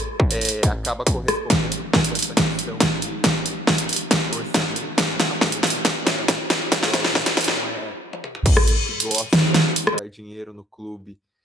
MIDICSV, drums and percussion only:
0, 0, Header, 1, 2, 480
1, 0, Start_track
1, 0, Tempo, 434783
1, 1657, Time_signature, 4, 2, 24, 8
1, 11030, End_track
2, 0, Start_track
2, 0, Title_t, "Drums"
2, 216, Note_on_c, 9, 36, 98
2, 327, Note_off_c, 9, 36, 0
2, 338, Note_on_c, 9, 42, 76
2, 448, Note_off_c, 9, 42, 0
2, 457, Note_on_c, 9, 42, 49
2, 497, Note_off_c, 9, 42, 0
2, 497, Note_on_c, 9, 42, 64
2, 536, Note_off_c, 9, 42, 0
2, 536, Note_on_c, 9, 42, 79
2, 647, Note_off_c, 9, 42, 0
2, 697, Note_on_c, 9, 36, 98
2, 697, Note_on_c, 9, 42, 75
2, 807, Note_off_c, 9, 36, 0
2, 807, Note_off_c, 9, 42, 0
2, 937, Note_on_c, 9, 42, 52
2, 1047, Note_off_c, 9, 42, 0
2, 1176, Note_on_c, 9, 36, 94
2, 1177, Note_on_c, 9, 42, 77
2, 1287, Note_off_c, 9, 36, 0
2, 1287, Note_off_c, 9, 42, 0
2, 1417, Note_on_c, 9, 37, 47
2, 1417, Note_on_c, 9, 42, 50
2, 1527, Note_off_c, 9, 37, 0
2, 1527, Note_off_c, 9, 42, 0
2, 1656, Note_on_c, 9, 36, 96
2, 1657, Note_on_c, 9, 38, 49
2, 1657, Note_on_c, 9, 42, 75
2, 1767, Note_off_c, 9, 36, 0
2, 1767, Note_off_c, 9, 38, 0
2, 1767, Note_off_c, 9, 42, 0
2, 1896, Note_on_c, 9, 42, 49
2, 2007, Note_off_c, 9, 42, 0
2, 2136, Note_on_c, 9, 36, 97
2, 2136, Note_on_c, 9, 38, 50
2, 2247, Note_off_c, 9, 36, 0
2, 2247, Note_off_c, 9, 38, 0
2, 2257, Note_on_c, 9, 42, 75
2, 2368, Note_off_c, 9, 42, 0
2, 2376, Note_on_c, 9, 42, 48
2, 2416, Note_off_c, 9, 42, 0
2, 2416, Note_on_c, 9, 42, 63
2, 2456, Note_off_c, 9, 42, 0
2, 2456, Note_on_c, 9, 42, 78
2, 2567, Note_off_c, 9, 42, 0
2, 2616, Note_on_c, 9, 36, 95
2, 2616, Note_on_c, 9, 38, 52
2, 2616, Note_on_c, 9, 42, 75
2, 2727, Note_off_c, 9, 36, 0
2, 2727, Note_off_c, 9, 38, 0
2, 2727, Note_off_c, 9, 42, 0
2, 2856, Note_on_c, 9, 42, 51
2, 2967, Note_off_c, 9, 42, 0
2, 3096, Note_on_c, 9, 36, 97
2, 3096, Note_on_c, 9, 38, 55
2, 3096, Note_on_c, 9, 42, 75
2, 3207, Note_off_c, 9, 36, 0
2, 3207, Note_off_c, 9, 38, 0
2, 3207, Note_off_c, 9, 42, 0
2, 3336, Note_on_c, 9, 42, 48
2, 3447, Note_off_c, 9, 42, 0
2, 3576, Note_on_c, 9, 36, 98
2, 3576, Note_on_c, 9, 38, 60
2, 3576, Note_on_c, 9, 42, 76
2, 3686, Note_off_c, 9, 36, 0
2, 3686, Note_off_c, 9, 38, 0
2, 3686, Note_off_c, 9, 42, 0
2, 3816, Note_on_c, 9, 42, 50
2, 3926, Note_off_c, 9, 42, 0
2, 4056, Note_on_c, 9, 36, 96
2, 4056, Note_on_c, 9, 38, 63
2, 4166, Note_off_c, 9, 38, 0
2, 4167, Note_off_c, 9, 36, 0
2, 4177, Note_on_c, 9, 42, 77
2, 4287, Note_off_c, 9, 42, 0
2, 4296, Note_on_c, 9, 42, 48
2, 4336, Note_off_c, 9, 42, 0
2, 4336, Note_on_c, 9, 42, 62
2, 4376, Note_off_c, 9, 42, 0
2, 4376, Note_on_c, 9, 42, 78
2, 4487, Note_off_c, 9, 42, 0
2, 4536, Note_on_c, 9, 36, 96
2, 4536, Note_on_c, 9, 38, 66
2, 4536, Note_on_c, 9, 42, 75
2, 4647, Note_off_c, 9, 36, 0
2, 4647, Note_off_c, 9, 38, 0
2, 4647, Note_off_c, 9, 42, 0
2, 4777, Note_on_c, 9, 42, 51
2, 4887, Note_off_c, 9, 42, 0
2, 5016, Note_on_c, 9, 36, 99
2, 5016, Note_on_c, 9, 38, 69
2, 5016, Note_on_c, 9, 42, 76
2, 5127, Note_off_c, 9, 36, 0
2, 5127, Note_off_c, 9, 38, 0
2, 5127, Note_off_c, 9, 42, 0
2, 5256, Note_on_c, 9, 42, 49
2, 5367, Note_off_c, 9, 42, 0
2, 5496, Note_on_c, 9, 36, 99
2, 5496, Note_on_c, 9, 38, 76
2, 5496, Note_on_c, 9, 42, 79
2, 5607, Note_off_c, 9, 36, 0
2, 5607, Note_off_c, 9, 38, 0
2, 5607, Note_off_c, 9, 42, 0
2, 5736, Note_on_c, 9, 38, 75
2, 5736, Note_on_c, 9, 42, 53
2, 5847, Note_off_c, 9, 38, 0
2, 5847, Note_off_c, 9, 42, 0
2, 5976, Note_on_c, 9, 36, 98
2, 5976, Note_on_c, 9, 38, 80
2, 6087, Note_off_c, 9, 36, 0
2, 6087, Note_off_c, 9, 38, 0
2, 6097, Note_on_c, 9, 42, 78
2, 6208, Note_off_c, 9, 42, 0
2, 6217, Note_on_c, 9, 38, 84
2, 6217, Note_on_c, 9, 42, 49
2, 6257, Note_off_c, 9, 42, 0
2, 6257, Note_on_c, 9, 42, 66
2, 6296, Note_off_c, 9, 42, 0
2, 6296, Note_on_c, 9, 42, 81
2, 6327, Note_off_c, 9, 38, 0
2, 6407, Note_off_c, 9, 42, 0
2, 6456, Note_on_c, 9, 38, 82
2, 6456, Note_on_c, 9, 42, 78
2, 6457, Note_on_c, 9, 36, 101
2, 6567, Note_off_c, 9, 36, 0
2, 6567, Note_off_c, 9, 38, 0
2, 6567, Note_off_c, 9, 42, 0
2, 6697, Note_on_c, 9, 38, 85
2, 6697, Note_on_c, 9, 42, 51
2, 6807, Note_off_c, 9, 38, 0
2, 6807, Note_off_c, 9, 42, 0
2, 6937, Note_on_c, 9, 36, 98
2, 6937, Note_on_c, 9, 38, 85
2, 6937, Note_on_c, 9, 42, 75
2, 7047, Note_off_c, 9, 36, 0
2, 7047, Note_off_c, 9, 38, 0
2, 7047, Note_off_c, 9, 42, 0
2, 7177, Note_on_c, 9, 38, 88
2, 7177, Note_on_c, 9, 42, 50
2, 7287, Note_off_c, 9, 38, 0
2, 7287, Note_off_c, 9, 42, 0
2, 7417, Note_on_c, 9, 36, 99
2, 7417, Note_on_c, 9, 38, 93
2, 7417, Note_on_c, 9, 42, 80
2, 7527, Note_off_c, 9, 36, 0
2, 7527, Note_off_c, 9, 38, 0
2, 7527, Note_off_c, 9, 42, 0
2, 7538, Note_on_c, 9, 38, 84
2, 7648, Note_off_c, 9, 38, 0
2, 7657, Note_on_c, 9, 38, 95
2, 7657, Note_on_c, 9, 42, 55
2, 7767, Note_off_c, 9, 38, 0
2, 7767, Note_off_c, 9, 42, 0
2, 7778, Note_on_c, 9, 38, 86
2, 7888, Note_off_c, 9, 38, 0
2, 7896, Note_on_c, 9, 36, 101
2, 7897, Note_on_c, 9, 38, 98
2, 8007, Note_off_c, 9, 36, 0
2, 8007, Note_off_c, 9, 38, 0
2, 8018, Note_on_c, 9, 38, 88
2, 8018, Note_on_c, 9, 42, 82
2, 8128, Note_off_c, 9, 38, 0
2, 8128, Note_off_c, 9, 42, 0
2, 8137, Note_on_c, 9, 38, 105
2, 8137, Note_on_c, 9, 42, 51
2, 8177, Note_off_c, 9, 42, 0
2, 8177, Note_on_c, 9, 42, 70
2, 8217, Note_off_c, 9, 42, 0
2, 8217, Note_on_c, 9, 42, 84
2, 8248, Note_off_c, 9, 38, 0
2, 8257, Note_on_c, 9, 38, 91
2, 8327, Note_off_c, 9, 42, 0
2, 8368, Note_off_c, 9, 38, 0
2, 8977, Note_on_c, 9, 48, 53
2, 9088, Note_off_c, 9, 48, 0
2, 9097, Note_on_c, 9, 47, 79
2, 9207, Note_off_c, 9, 47, 0
2, 9218, Note_on_c, 9, 45, 86
2, 9328, Note_off_c, 9, 45, 0
2, 9337, Note_on_c, 9, 36, 120
2, 9337, Note_on_c, 9, 42, 84
2, 9337, Note_on_c, 9, 49, 102
2, 9447, Note_off_c, 9, 36, 0
2, 9447, Note_off_c, 9, 42, 0
2, 9447, Note_off_c, 9, 49, 0
2, 9458, Note_on_c, 9, 37, 65
2, 9568, Note_off_c, 9, 37, 0
2, 9577, Note_on_c, 9, 42, 57
2, 9687, Note_off_c, 9, 42, 0
2, 9938, Note_on_c, 9, 42, 85
2, 10048, Note_off_c, 9, 42, 0
2, 10057, Note_on_c, 9, 42, 54
2, 10097, Note_off_c, 9, 42, 0
2, 10097, Note_on_c, 9, 42, 71
2, 10137, Note_off_c, 9, 42, 0
2, 10137, Note_on_c, 9, 42, 86
2, 10248, Note_off_c, 9, 42, 0
2, 10297, Note_on_c, 9, 38, 121
2, 10297, Note_on_c, 9, 42, 82
2, 10407, Note_off_c, 9, 38, 0
2, 10407, Note_off_c, 9, 42, 0
2, 10537, Note_on_c, 9, 38, 60
2, 10537, Note_on_c, 9, 42, 54
2, 10647, Note_off_c, 9, 38, 0
2, 10647, Note_off_c, 9, 42, 0
2, 10777, Note_on_c, 9, 42, 81
2, 10888, Note_off_c, 9, 42, 0
2, 10898, Note_on_c, 9, 37, 81
2, 11009, Note_off_c, 9, 37, 0
2, 11030, End_track
0, 0, End_of_file